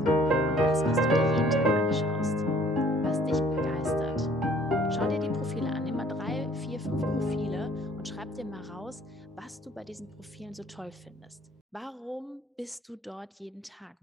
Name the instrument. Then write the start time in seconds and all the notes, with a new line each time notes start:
felt piano
0.06 D#2 D#4 A#4
0.30 C3 C5
0.57 D#2 G4 A#4 D#5
0.85 A#2
0.97 C5
1.10 D#3 G4 A#4 C#5
1.37 A#2
1.51 C#5
1.64 G#2 D#4 G#4 C5
1.91 D#3
2.19 G#3
2.47 D#3
2.76 C4 G#5
3.04 D#3 D#5
3.30 D#2 D#4 A#4
3.57 C3 C5
3.85 D#2 G4 A#4 D#5
4.15 A#2
4.42 D#3 G5
4.71 G3 F5
5.00 G#2 G#4 C5 D#5
5.30 D#3
5.60 C4
5.93 D#4
6.27 D#3
6.85 G#1
6.92 D#2
6.99 D#3 C5
7.06 G#3
7.13 C4
7.20 G#4